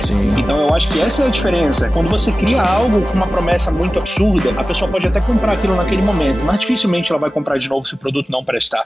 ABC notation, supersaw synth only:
X:1
M:4/4
L:1/8
Q:1/4=138
K:Am
V:1 name="Supersaw synth"
[G,Gcd]8- | [G,Gcd]8- | [G,Gcd]6- [G,Gcd] [A,Ace]- | [A,Ace]8- |
[A,Ace]8 |]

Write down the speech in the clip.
Sim. Então eu acho que essa é a diferença. Quando você cria algo com uma promessa muito absurda, a pessoa pode até comprar aquilo naquele momento, mas dificilmente ela vai comprar de novo se o produto não prestar.